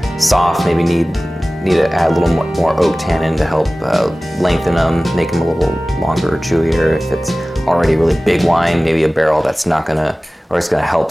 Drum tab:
HH |xxxxxxxx|xxxxxxxo|xxxxxxxx|xxxxxxxx|
SD |-oo---o-|-oo---o-|-oo---o-|--o---o-|
BD |oo--oo--|o--ooo--|oo--oo--|o--ooo--|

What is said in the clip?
soft, maybe need need to add a little more, more oak tannin to help uh, lengthen them, make them a little longer or chewier. If it's already a really big wine, maybe a barrel that's not gonna, or it's gonna help